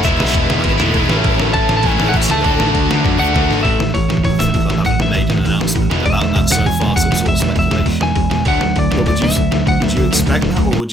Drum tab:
CC |x---x---x---x---|x---x---x---x---|x---x-----------|----------------|
HH |----------------|----------------|----------------|o---o---o---o---|
SD |--o---o---o---o-|--o---o---o---o-|--o---o-o---o-o-|--o---o---o---o-|
BD |o---o---o---o---|o---o---o---o---|o---o---o---o---|o---o--oo---o---|

CC |----------------|----------------|----------------|----------------|
HH |o---o---o---o---|o---o---o---o---|o---o---o---o---|o---o---o---o---|
SD |--o---o---o---o-|--o---o---o---o-|--o---o---o---o-|--o---o---o---o-|
BD |o---o--oo---o---|o---o--oo---o---|o---o--oo---o---|o---o--oo---o---|

CC |----------------|
HH |o---o---o---o---|
SD |--o---o---o---o-|
BD |o---o--oo---o---|